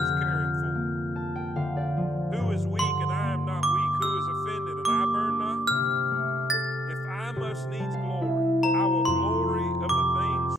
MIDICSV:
0, 0, Header, 1, 3, 480
1, 0, Start_track
1, 0, Key_signature, -1, "major"
1, 0, Tempo, 823045
1, 1392, Time_signature, 4, 2, 24, 8
1, 3316, Tempo, 840336
1, 6100, End_track
2, 0, Start_track
2, 0, Title_t, "Glockenspiel"
2, 0, Program_c, 0, 9
2, 0, Note_on_c, 0, 89, 77
2, 1133, Note_off_c, 0, 89, 0
2, 1628, Note_on_c, 0, 84, 78
2, 2118, Note_on_c, 0, 86, 79
2, 2127, Note_off_c, 0, 84, 0
2, 2346, Note_on_c, 0, 88, 79
2, 2364, Note_off_c, 0, 86, 0
2, 2830, Note_on_c, 0, 86, 74
2, 2847, Note_off_c, 0, 88, 0
2, 3309, Note_on_c, 0, 89, 94
2, 3329, Note_off_c, 0, 86, 0
2, 3781, Note_on_c, 0, 93, 84
2, 3804, Note_off_c, 0, 89, 0
2, 4973, Note_off_c, 0, 93, 0
2, 4999, Note_on_c, 0, 82, 69
2, 5108, Note_off_c, 0, 82, 0
2, 5240, Note_on_c, 0, 84, 82
2, 5720, Note_on_c, 0, 86, 75
2, 5735, Note_off_c, 0, 84, 0
2, 6100, Note_off_c, 0, 86, 0
2, 6100, End_track
3, 0, Start_track
3, 0, Title_t, "Harp"
3, 0, Program_c, 1, 46
3, 0, Note_on_c, 1, 41, 58
3, 0, Note_on_c, 1, 50, 48
3, 0, Note_on_c, 1, 57, 49
3, 0, Note_on_c, 1, 60, 53
3, 272, Note_off_c, 1, 60, 0
3, 436, Note_on_c, 1, 58, 51
3, 471, Note_off_c, 1, 57, 0
3, 674, Note_on_c, 1, 81, 56
3, 790, Note_on_c, 1, 79, 60
3, 903, Note_off_c, 1, 50, 0
3, 909, Note_on_c, 1, 50, 56
3, 910, Note_on_c, 1, 77, 68
3, 1031, Note_on_c, 1, 74, 68
3, 1149, Note_on_c, 1, 53, 48
3, 1394, Note_on_c, 1, 43, 65
3, 1421, Note_off_c, 1, 41, 0
3, 1421, Note_off_c, 1, 50, 0
3, 1421, Note_off_c, 1, 53, 0
3, 1519, Note_off_c, 1, 81, 0
3, 1635, Note_on_c, 1, 50, 52
3, 1696, Note_off_c, 1, 79, 0
3, 1874, Note_off_c, 1, 58, 0
3, 1876, Note_on_c, 1, 58, 55
3, 1880, Note_off_c, 1, 77, 0
3, 2108, Note_off_c, 1, 74, 0
3, 2356, Note_on_c, 1, 67, 57
3, 2836, Note_off_c, 1, 58, 0
3, 2839, Note_on_c, 1, 58, 57
3, 3081, Note_on_c, 1, 62, 45
3, 3324, Note_on_c, 1, 48, 63
3, 3347, Note_off_c, 1, 43, 0
3, 3347, Note_off_c, 1, 50, 0
3, 3560, Note_on_c, 1, 57, 47
3, 3594, Note_off_c, 1, 58, 0
3, 3720, Note_off_c, 1, 67, 0
3, 3797, Note_on_c, 1, 69, 46
3, 4267, Note_off_c, 1, 48, 0
3, 4274, Note_on_c, 1, 48, 58
3, 4521, Note_on_c, 1, 55, 44
3, 4523, Note_on_c, 1, 81, 55
3, 4602, Note_on_c, 1, 77, 59
3, 4684, Note_off_c, 1, 62, 0
3, 4759, Note_on_c, 1, 64, 53
3, 4763, Note_on_c, 1, 76, 63
3, 4794, Note_off_c, 1, 77, 0
3, 5003, Note_on_c, 1, 72, 57
3, 5052, Note_off_c, 1, 69, 0
3, 5250, Note_on_c, 1, 41, 59
3, 5272, Note_off_c, 1, 48, 0
3, 5272, Note_off_c, 1, 55, 0
3, 5285, Note_off_c, 1, 64, 0
3, 5285, Note_off_c, 1, 76, 0
3, 5350, Note_off_c, 1, 81, 0
3, 5461, Note_off_c, 1, 57, 0
3, 5487, Note_on_c, 1, 60, 47
3, 5726, Note_on_c, 1, 48, 47
3, 5961, Note_off_c, 1, 60, 0
3, 5963, Note_on_c, 1, 60, 50
3, 6100, Note_off_c, 1, 41, 0
3, 6100, Note_off_c, 1, 48, 0
3, 6100, Note_off_c, 1, 60, 0
3, 6100, Note_off_c, 1, 72, 0
3, 6100, End_track
0, 0, End_of_file